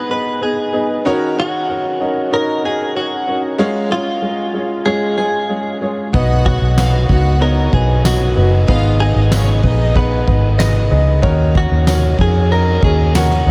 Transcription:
Already playing: G#2 B3 D#4 G#4 B4 D#5 F#5
0.09 B3 D#4 G#4 B4 D#5
0.41 B3 D#4 G#4 B4 D#5
0.73 B3 D#4 G#4 B4 D#5
1.05 D#3 C#4 D#4 F#4 A#4 C#5
1.36 C#4 D#4 F#4 A#4 C#5
1.68 C#4 D#4 F#4 A#4 C#5
2.00 C#4 D#4 F#4 A#4 D#5
2.31 C#4 D#4 F#4 A#4 D#5
2.63 C#4 D#4 F#4 G#4 A#4 C#5
2.95 C#4 D#4 F#4 A#4 D#5
3.27 C#4 D#4 F#4 A#4 C#5
3.58 G#3 C#4 F4 G#4 C#5
3.90 G#3 C#4 F4 G#4 C#5
4.22 G#3 C#4 F4 G#4 D#5
4.53 G#3 C#4 F4 G#4 C#5
4.85 G#3 C#4 F4 G#4 C#5
5.18 G#3 C#4 F4 G#4 C#5
5.49 G#3 C#4 F4 G#4 C#5
5.81 G#3 C#4 F4 G#4 C#5
6.13 B1 B2 B3 D#4 F#4 B4 D#5 F#5, kick, ride
6.44 B3 D#4 F#4 B4, kick
6.61 B1, ride
6.77 B3 D#4 F#4 B4 C#5 F5, snare, clap, ride, tambourine
7.08 C#2 B3 D#4 F#4 B4 D#5 F#5, kick, ride
7.26 ride
7.40 B3 D#4 F#4 A#4 C#5 D#5, ride
7.58 ride
7.72 B1 B3 D#4 F#4 G#4 B4 D#5, kick, ride
7.89 ride
8.03 B3 D#4 F#4 B4 D#5, snare, clap, tambourine
8.21 ride
8.36 F#1 B3 D#4 F#4 B4 D#5, ride
8.53 ride
8.68 G#1 G#2 B3 D#4 F4 G#4 B4 D#5 F5, kick, ride
9.00 D#4 G#4 D#5, ride
9.15 G#1, ride
9.31 B3 C#4 D#4 G#4 B4 C#5 D#5, snare, clap, tambourine
9.48 ride
9.63 A#1 B3 D#4 G#4 B4 D#5, kick, ride
9.80 ride
9.95 B3 D#4 G#4 B4 F#5, kick, ride
10.27 G#1 B3 D#4 G#4 B4 D#5, kick, ride
10.43 ride
10.59 B3 D#4 G#4 B4 D#5, snare, clap, ride, tambourine
10.91 C#2 B3 D#4 G#4 B4 D#5, ride
11.08 ride
11.22 D#2 D#3 C#4 D#4 F#4 A#4 C#5, kick, ride
11.39 ride
11.55 C#4 D#4 F#4 A#4 C#5, kick, ride
11.71 D#2, ride
11.86 C#4 D#4 F#4 A#4 C#5, snare, clap, ride, tambourine
12.04 ride
12.19 F2 C#4 D#4 F#4 G#4 A#4 D#5, kick, ride
12.35 ride
12.51 C#4 D#4 F#4 A#4 D#5, ride
12.67 ride
12.82 D#2 C#4 D#4 F#4 G#4 A#4 C#5, kick, ride
12.99 ride
13.15 C#4 D#4 F#4 A#4 C#5, snare, clap, ride, tambourine
13.30 snare, ride
13.46 D#2 C#4 D#4 F#4 A#4 D#5, ride

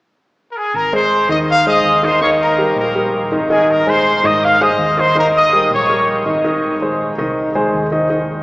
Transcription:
0.52 A#4
0.57 G#4 G#5
0.74 G#1 A#4 A#5
0.92 G#3 G#4 C5 C6
1.29 D#2 D#3 D#4 D#5 D#6
1.50 F5
1.66 G#3 G#4 C5 D#5 D#6
1.84 D#2
2.03 D#3 D#4 C5 D#5 C6
2.21 D#3 D#4 C#5 D#5 C#6
2.41 A#4 A#5
2.58 G3 G4 A#4
2.76 A#1 A#4 A#5
2.95 G3 G4 A#4
3.31 G#1 D#3 D#4 D#5
3.50 D#3 D#4 G#4 D#5 G#5
3.70 A#4 A#5
3.86 G#3 G#4 C5 C6
4.23 G#2 D#3 D#4 D#5 D#6
4.44 F5
4.61 G#3 G#4 C5 D#5 D#6
4.78 D#2
4.97 D#3 D#4 C5 D#5 C6
5.15 D#3 D#4 A#4 D#5 A#5
5.35 D#5 D#6
5.52 G3 G4 A#4
5.70 A#1 C#5 C#6
5.89 G3 G4 A#4
6.26 G#1 D#3 D#4 D#5
6.44 D#3 D#4 D#5
6.82 G#3 G#4 C5
7.18 C2 D#3 D#4 D#5
7.55 G#3 G#4 C5
7.73 D#2
7.92 D#3 D#4 D#5
8.10 D#3 D#4 D#5

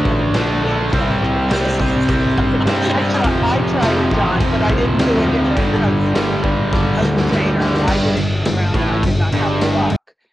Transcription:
Already playing: D3 A3 D4
0.05 A1, kick
0.34 A#1 D3 A3 D4, snare, crash
0.63 D3 A3 D4
0.92 C2 C3 G3 C4, kick, crash
1.22 C2
1.51 C2 C3 G3 C4, snare, crash
1.80 C2 C3 G3 C4, kick
2.09 C2 C3 G3 C4, kick, crash
2.37 G1, kick
2.66 G2 C3 G3 C4, snare, crash
2.95 C3 G3 C4
3.24 F1 F2 C3 F3, kick, crash
3.53 F1
3.82 F1 F2 C3 F3, snare, crash
4.11 A1 F2 C3 F3, kick
4.40 F1 F2 C3 F3, kick, crash
4.70 C2, kick
4.99 D2 F2 C3 F3, snare, crash
5.15 snare
5.27 F2 C3 F3
5.57 G1 G2 D3 G3, kick, crash
5.86 G1
6.14 G1 G2 D3 G3, snare, crash
6.44 G1 G2 D3 G3, kick
6.72 G1 G2 D3 G3, kick, snare
7.01 D2, snare
7.17 snare
7.30 D2 G2 D3 G3, snare
7.59 G2 D3 G3, snare
7.74 snare
7.88 G1 G2, kick, crash
8.17 G1 G2, crash
8.45 G1 G2, snare, crash
8.74 A1 A2, kick, snare, crash
9.03 G1 G2, kick, crash
9.32 G1 G2, crash
9.61 snare, crash
9.90 G1 G2, crash

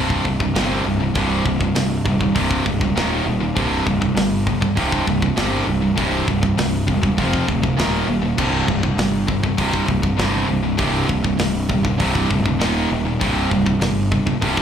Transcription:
Already playing: C1 C2 G2 C3
0.10 kick
0.25 C1 C2 G2, kick
0.40 C2 G2, kick
0.55 G1 C2 G2 C3, snare, open hi-hat
0.86 C1 C2 G2
1.00 C2 G2
1.15 C1 C2 G2 C3, kick, open hi-hat
1.46 C1 C2 G2, kick
1.61 C2 G2, kick
1.75 C1 C2 G2, snare, open hi-hat
2.06 D#1 C2 G2, kick
2.21 C2 G2, kick
2.35 C1 C2 G2 C3, kick, open hi-hat
2.51 kick
2.65 C#1 C2 G2, kick
2.81 C2 G2, kick
2.96 D#1 D#2 A#2 D#3, snare, open hi-hat
3.25 D#1 D#2 A#2
3.40 D#2 A#2
3.55 C1 C2 G2 C3, kick, open hi-hat
3.85 C1 C2 G2, kick
4.01 C2 G2, kick
4.16 G1 C2 G2, snare, open hi-hat
4.47 C2 G2, kick
4.61 C2 G2, kick
4.77 C1 C2 G2 C3, kick, open hi-hat
4.92 kick
5.07 C1 C2 G2, kick
5.22 C2 G2, kick
5.36 G1 C2 G2 C3, snare, open hi-hat
5.67 C1 C2 G2
5.81 C2 G2
5.95 C1 C2 G2 C3, kick, open hi-hat
6.27 C1 C2 G2, kick
6.42 C2 G2, kick
6.57 C1 C2 G2, snare, open hi-hat
6.87 E1 C2 G2, kick
7.02 C2 G2, kick
7.17 F1 F2 C3 F3, kick, open hi-hat
7.33 kick
7.48 D1 F2 C3, kick
7.62 F2 C3, kick
7.77 D#1 D#2 A#2 D#3, snare, open hi-hat
8.07 D#1 D#2 A#2
8.22 D#2 A#2
8.37 C1 C2 G2 C3, kick, crash
8.67 C1 C2 G2, kick
8.83 C2 G2, kick
8.98 G1 C2 G2, snare, open hi-hat
9.27 C2 G2, kick
9.44 C2 G2, kick
9.57 C1 C2 G2 C3, kick, open hi-hat
9.73 kick
9.88 C1 C2 G2, kick
10.02 C2 G2, kick
10.17 G1 C2 G2 C3, snare, open hi-hat
10.48 C1 C2 G2
10.63 C2 G2
10.77 C1 C2 G2 C3, kick, open hi-hat
11.07 C1 C2 G2, kick
11.24 C2 G2, kick
11.39 C1 C2 G2, snare, open hi-hat
11.69 D#1 C2 G2, kick
11.85 C2 G2, kick
12.00 C1 C2 G2 C3, kick, open hi-hat
12.15 kick
12.31 D1 C2 G2, kick
12.46 C2 G2, kick
12.59 D#1 D#2 A#2 D#3, snare, open hi-hat
12.91 D#1 D#2 A#2
13.05 D#2 A#2
13.19 C1 C2 G2 C3, kick, open hi-hat
13.51 C1 C2 G2, kick
13.66 C2 G2, kick
13.81 G1 C2 G2, snare, open hi-hat
14.12 C2 G2, kick
14.26 C2 G2, kick
14.42 C1 C2 G2 C3, kick, open hi-hat
14.57 kick

